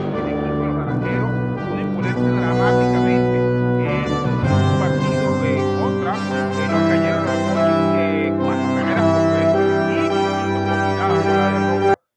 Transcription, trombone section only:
0.00 0.10 G2 medium
0.12 0.81 D3 medium
0.84 0.97 B2 medium
0.99 1.53 B2 medium
1.57 1.97 G2 medium
2.00 2.13 B2 medium
2.14 3.82 B2 loud
3.85 4.04 D3 loud
4.05 4.23 D3 loud
4.25 4.42 B2 medium
4.43 4.96 C3 loud
5.01 5.53 C3 loud
5.57 6.11 G2 loud
6.12 6.21 G2 loud
6.31 6.48 C3 loud
6.51 6.68 C3 loud
6.70 7.23 E3 loud
7.25 7.34 C3 loud
7.45 7.49 C3 loud
7.54 8.08 E3 loud
8.40 8.79 C3 loud
8.82 8.94 E3 loud
8.95 9.49 E3 loud
9.52 9.96 G3 loud
9.95 10.02 E3 loud
10.09 10.62 G3 loud
10.66 11.06 G3 loud
11.08 11.22 E3 loud
11.22 11.77 G3 loud
11.80 11.94 G3 loud

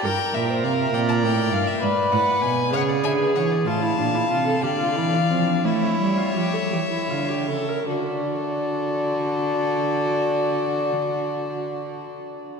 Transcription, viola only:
0.04 1.81 A#4 loud
1.82 2.71 B4 loud
2.73 3.68 G#4 loud
3.66 3.84 F4 medium
3.82 3.98 E4 medium
3.98 4.16 D4 medium
4.14 4.30 E4 medium
4.31 4.46 F4 medium
4.47 4.63 A4 medium
4.63 4.70 G4 medium
4.80 4.96 F4 medium
4.96 5.03 E4 medium
5.13 5.20 D4 medium
5.31 5.49 C4 medium
5.48 5.66 D4 medium
5.65 6.19 E4 medium
6.17 6.35 F4 medium
6.36 6.55 G4 medium
6.53 6.71 A4 medium
6.72 6.79 G4 medium
6.90 7.11 E4 medium
7.10 7.30 F4 medium
7.28 7.47 G4 medium
7.48 7.70 A4 medium
7.68 7.87 A#4 medium
7.88 12.60 F#4 medium

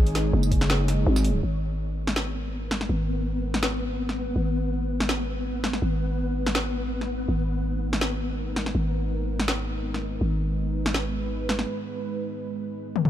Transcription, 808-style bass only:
0.00 0.32 G#1 loud
0.33 1.05 F#1 loud
1.06 1.42 G#1 loud
1.43 2.88 G#1 medium
2.89 4.34 G#1 medium
4.36 5.80 G#1 medium
5.82 7.27 G#1 medium
7.28 8.73 G#1 medium
8.75 10.19 G#1 medium
10.21 11.66 G#1 medium

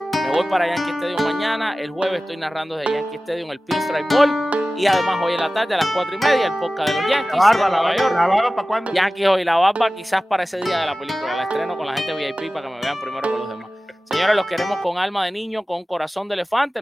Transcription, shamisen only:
0.00 0.34 A3 medium
0.34 1.17 G3 medium
1.18 2.01 A3 medium
2.02 2.86 G3 medium
2.86 3.70 A3 medium
3.71 4.52 G3 medium
4.52 5.37 A3 medium
5.39 6.24 G3 medium
6.26 7.11 A3 medium
7.13 7.99 G3 medium
7.99 8.86 A3 medium
8.86 9.75 G3 medium
9.76 10.62 A3 medium
10.62 11.50 G3 medium
11.51 12.38 A3 medium
12.38 13.24 G3 medium
13.24 14.10 A3 medium
14.11 14.84 G3 medium

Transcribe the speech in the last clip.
Me voy para Yankee Stadium mañana. El jueves estoy narrando desde Yankee Stadium el Pinstripe Ball. Y además hoy en la tarde a las cuatro y media el podcast de los Yankees. La barba, la barba, la barba ¿para cuándo? Yankees hoy, la barba quizás para ese día de la película. La estreno con la gente VIP para que me vean primero que los demás. Señores, los queremos con alma de niño, con corazón de elefante.